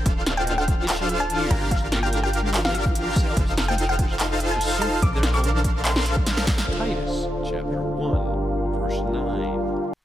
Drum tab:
HH |x-x-x-x-x-x-x-x-|x-x-x-x-x-x-x-x-|x-x-x-x-x-x-x-x-|x-x-x-x-x-x-x-x-|
CP |--------x-------|--------x-------|--------x-------|---x----x-------|
SD |--o-------------|--o------o------|--o-------------|--o------o--oooo|
BD |o-----o---------|o----------o--o-|o-----o---------|o-----o----o--o-|

HH |----------------|----------------|
CP |----------------|----------------|
SD |----------------|----------------|
BD |----------------|----------------|